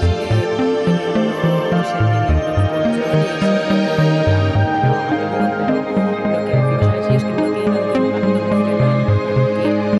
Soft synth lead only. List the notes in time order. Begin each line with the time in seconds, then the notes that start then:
0.03 A4
1.16 C5
1.72 F5
2.29 D#5
3.99 D#5
4.55 G5
5.12 F5
5.69 D#5
6.53 D5
6.82 D#5
7.67 D5
7.95 C5
8.52 D5
9.08 C5
9.65 D5